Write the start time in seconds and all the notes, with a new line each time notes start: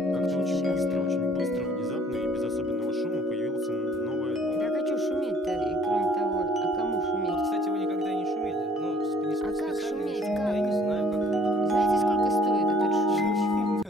Already playing: F#3 C#4 F4 A#4 C#5 D#5
0.13 F4
0.39 C#4
0.64 F4 C#5
0.89 C#4
1.15 F4
1.40 B3 B4
1.65 D#4
1.89 F#4
2.15 D#4 C#5
2.40 F#4
2.65 D#4
2.89 F#4
3.14 D#4
3.38 F#4
3.63 D#4
3.87 F#4
4.12 D#4
4.36 D#4 D#5
4.60 F4
4.85 F#4
5.10 F4
5.35 F#4
5.47 F#5
5.59 F4
5.83 F#4 G#5
6.08 F4
6.32 F#4
6.56 F4 F#5
6.80 F#4
7.04 F4
7.28 D#4 F5
7.53 G#4
7.77 A#4
8.01 G#4 F#5
8.26 A#4
8.52 G#4
8.76 D#4
9.00 A#4
9.24 G#4
9.47 A#4
9.72 G#4
9.97 A#4
10.22 G#3 D#5
10.47 F#4
10.71 A#4
10.96 D#4
11.21 F#4
11.33 F#5
11.45 D#4
11.70 F#4 G#5
11.94 D#4
12.19 A#4
12.43 D#4
12.68 F#4
12.81 A#5
12.93 D#4
13.18 G#3
13.42 D#4
13.66 A#4